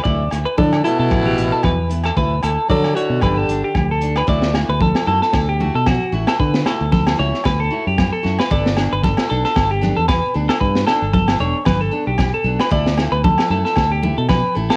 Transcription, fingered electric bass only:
X:1
M:4/4
L:1/16
Q:"Swing 16ths" 1/4=114
K:D
V:1 name="Fingered electric bass" clef=bass
D,,2 D,, z D,2 z B,, A,,,2 A,,, z E,,4 | D,,2 D,, z D,2 z B,, G,,,2 G,,, z D,,4 | D,,3 D,,2 z F,, z D,,3 B,,2 z A,,, z | D,2 z D,,3 C,, z D,,2 z F,,2 z F,, z |
G,,,3 G,,,2 z B,,, z G,,,3 E,,2 z D,, z | G,,2 z G,,,3 E,,, z G,,,2 z B,,,2 z B,,, z | D,,3 D,,2 z F,, z D,,3 B,,2 z A,,, z |]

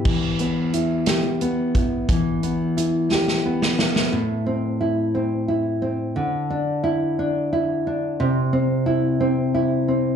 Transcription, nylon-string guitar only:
X:1
M:6/8
L:1/8
Q:3/8=59
K:Ephr
V:1 name="Nylon-string guitar"
E, B, E G B, E | E, B, E G B, E | A,, C E C E C | D, D E D E D |
C, C E C E C |]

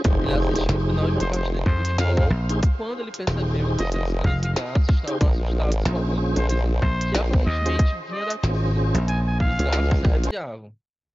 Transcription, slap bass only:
X:1
M:4/4
L:1/16
Q:"Swing 16ths" 1/4=93
K:Fm
V:1 name="Slap bass" clef=bass
z4 F,,,3 z3 F,,2 z2 B,,,2 | z4 E,,,3 z3 F,,,2 z4 | z4 B,,,3 z3 B,,,2 z2 E,,2 | z4 A,,,3 B,,,4 z4 z |]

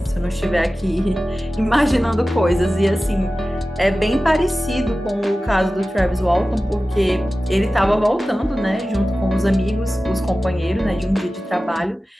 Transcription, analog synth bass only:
X:1
M:4/4
L:1/8
Q:"Swing 16ths" 1/4=81
K:Emix
V:1 name="Analog synth bass" clef=bass
E,,,3 E,,,2 E,,3 | E,,,3 E,,,2 z3 | B,,,3 B,,,2 z3 | B,,,3 B,,, D,, F,,, z2 |]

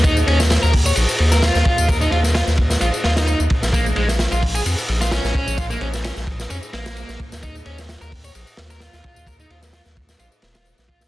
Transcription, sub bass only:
X:1
M:4/4
L:1/16
Q:"Swing 16ths" 1/4=130
K:Ebdor
V:1 name="Sub bass" clef=bass
E,,2 E,,3 E,,3 B,,, z E,,3 E,, z E,,- | E,,2 E,,3 E,,3 B,,, z E,,3 E,, z B,,,- | B,,,2 B,,,3 B,,,3 F,, z B,,,3 B,,, z B,,,- | B,,,2 B,,,3 B,,,3 F,, z B,,,3 B,,, z E,,- |
E,,2 E,,3 E,,3 B,,, z E,,3 E,, z E,,- | E,,2 E,,3 E,,3 B,,, z E,,,3 B,,,2 E,, |]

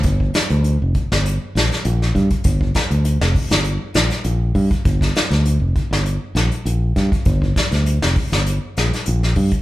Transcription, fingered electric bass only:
X:1
M:4/4
L:1/16
Q:1/4=100
K:Gm
V:1 name="Fingered electric bass" clef=bass
G,,,2 z D,,2 F,,, z G,,,2 z B,,, z B,,,2 G,, z | G,,,2 z D,,2 F,,, z G,,,2 z B,,, z B,,,2 G,, z | G,,,2 z D,,2 F,,, z G,,,2 z B,,, z B,,,2 G,, z | G,,,2 z D,,2 F,,, z G,,,2 z B,,, z B,,,2 G,, z |]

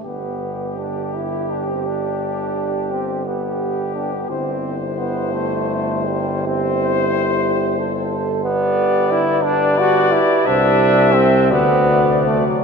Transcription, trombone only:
X:1
M:12/8
L:1/16
Q:3/8=58
K:G
V:1 name="Trombone"
B,4 D2 E2 D C D6 C2 B,4 D B, | C4 B,2 A,4 G,2 C4 z8 | B,4 E2 D2 F2 E2 D4 C2 B,4 A, F, |]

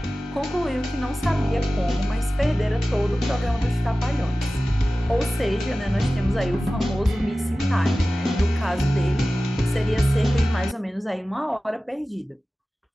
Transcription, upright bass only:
X:1
M:3/4
L:1/8
Q:"Swing" 1/4=151
K:Bb
V:1 name="Upright bass" clef=bass
G,,,6 | G,,,6 | B,,,6 | B,,,4- (3B,,, C,, _A,,, |
B,,,4- B,,, A,,, | F,,,4- F,,, B,, | [K:Ebm] E,,2 G,,2 F,,2 | E,,2 D,,2 C,,2 |
B,,,2 D,,2 E,,2 |]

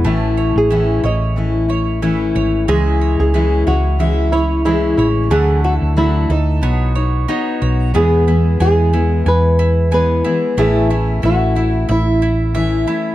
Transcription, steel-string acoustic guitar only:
X:1
M:4/4
L:1/8
Q:"Swing 16ths" 1/4=91
K:E
V:1 name="Steel-string acoustic guitar"
[A,,E,A,CE]2 [A,,E,A,CE] [A,CE] [E,A,CE] [A,CE] [E,A,CE]2 | [C,E,G,CE]2 [C,E,G,CE] [G,CE] [E,G,CE] [G,CE] [C,E,G,CE]2 | [=D,F,A,=DE]2 [D,F,A,DE] A, [B,^DFc] [DFc] [B,DFc]2 | [E,,B,,E,G,B,G] [E,G,B,G] [E,G,B,G] [E,G,B,G]3 [E,G,B,G] [E,G,B,G] |
[A,,E,A,CE] [A,CE] [E,A,CE] [A,CE]3 [E,A,CE] [A,CE] |]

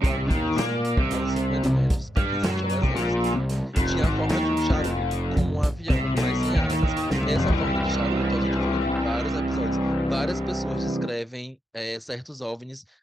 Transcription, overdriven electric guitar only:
X:1
M:7/8
L:1/16
Q:1/4=112
K:Cmix
V:1 name="Overdriven electric guitar" clef=bass
C,2 _E,2 B,3 C,4- C, C,2 | z2 G,2 ^F,3 C, B,,3 C,2 z | F,,2 _A,,2 _E,3 F,,4- F,, F,,2 | z2 C,2 =B,,3 _E,2 E,2 C,2 F,, |
[C,E,G,CE]12- [C,E,G,CE]2- | [C,E,G,CE]12- [C,E,G,CE]2 |]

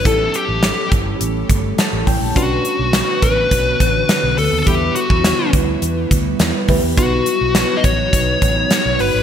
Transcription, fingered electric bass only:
X:1
M:4/4
L:1/16
Q:1/4=104
K:Bm
V:1 name="Fingered electric bass" clef=bass
A,,,2 z A,,,2 z G,,,2 A,,,2 G,,,2 z A,,, A,,, ^A,,, | B,,,2 z B,,,2 z A,,,2 B,,,2 A,,,2 z B,,, D,, ^D,, | E,,2 z E,,2 z D,,2 E,,2 D,,2 E,, z D,, E,, | B,,,2 z B,,,2 z A,,,2 B,,,2 A,,,2 z B,,, G,,, ^G,,, |]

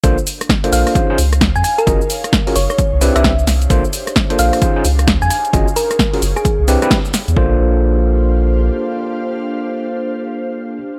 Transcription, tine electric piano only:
X:1
M:4/4
L:1/16
Q:"Swing 16ths" 1/4=131
K:Bb
V:1 name="Tine electric piano"
[B,DFAc] z4 [B,DFAc]3 [_DEF_Ac] [DEFAc] z6 | [_DF_G_Ae] z4 [DFGAB] z4 [C=D=E=G=B] [CDEGB] z4 | [B,DFAc] z4 [B,DFAc]3 [_DEF_Ac] [DEFAc] z6 | [_DF_G_Ae] z4 [DFGAB] z4 [C=D=E=G=B] [CDEGB] z4 |
[B,DFAc]16- | [B,DFAc]16 |]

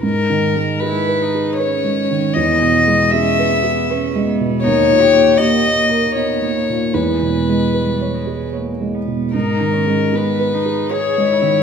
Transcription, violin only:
X:1
M:3/4
L:1/8
Q:1/4=78
K:G#m
V:1 name="Violin"
A2 B2 c2 | d2 e3 z | c2 d2 c2 | B4 z2 |
A2 B2 c2 |]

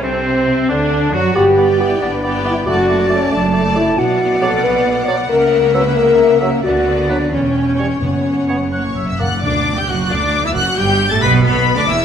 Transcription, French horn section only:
X:1
M:6/8
L:1/16
Q:3/8=90
K:D
V:1 name="French horn section"
=C6 D4 F2 | G4 E2 D4 E2 | F4 C2 D2 z2 E2 | [K:Edor] F4 A2 B4 d2 |
^A4 B2 A4 ^A,2 | F4 D2 C6 | C8- C2 z2 | D,3 G, F,2 D,3 E, F,2 |
G,3 A, B,2 B,,3 D, E,2 |]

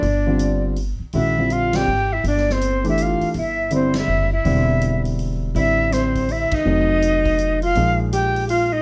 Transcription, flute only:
X:1
M:3/4
L:1/16
Q:"Swing" 1/4=163
K:Aphr
V:1 name="Flute"
d6 z6 | e4 f2 g4 e2 | d2 c4 e2 f3 z | e4 c2 e4 e2- |
e6 z6 | e4 c4 e2 _e2- | _e8- e2 f2- | [K:Cphr] f2 z2 g4 f2 e2 |]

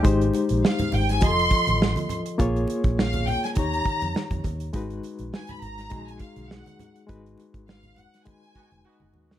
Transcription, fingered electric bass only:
X:1
M:4/4
L:1/16
Q:"Swing 16ths" 1/4=102
K:G#dor
V:1 name="Fingered electric bass" clef=bass
G,,,2 z A,,, z2 G,,,2 =F,,,2 z =A,,,2 z3 | A,,,2 z A,,,4 z D,,2 z E,, z E,, D,,2 | G,,,2 z A,,, z2 G,,,2 A,,,2 z B,,,2 z3 | G,,,2 z G,,,4 z4 E,,, z F,,, D,,2 |]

